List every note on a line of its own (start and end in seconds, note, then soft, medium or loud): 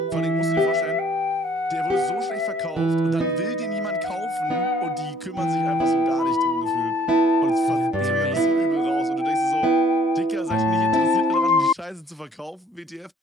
0.00 0.10 B4 soft
0.08 1.00 E5 medium
0.12 0.55 E3 soft
0.57 1.85 B3 soft
0.57 1.85 G4 soft
0.99 1.45 G5 medium
1.44 2.31 F#5 medium
1.90 2.72 B3 soft
1.90 2.72 G4 soft
2.29 2.73 E5 medium
2.74 3.18 E3 soft
2.74 3.17 B4 medium
3.17 4.46 B3 soft
3.17 4.46 D#4 soft
3.17 3.63 D#5 medium
3.61 4.05 E5 medium
4.04 5.06 F#5 medium
4.50 5.32 B3 soft
4.50 5.32 D#4 soft
5.33 5.78 E3 medium
5.33 6.20 G5 medium
5.80 7.04 B3 soft
5.80 7.04 E4 soft
6.18 6.62 B5 medium
6.64 7.50 A5 medium
7.08 7.89 B3 soft
7.08 7.89 E4 soft
7.49 7.91 G5 medium
7.92 8.33 G2 medium
7.92 8.35 D5 medium
8.33 9.59 B3 soft
8.33 9.59 E4 soft
8.33 8.78 E5 medium
8.76 9.18 F#5 medium
9.18 10.19 G5 medium
9.63 10.45 B3 soft
9.63 10.45 E4 soft
10.48 10.91 A2 medium
10.48 11.35 A5 medium
10.93 11.73 C4 soft
10.93 11.73 E4 soft
11.33 11.73 C6 medium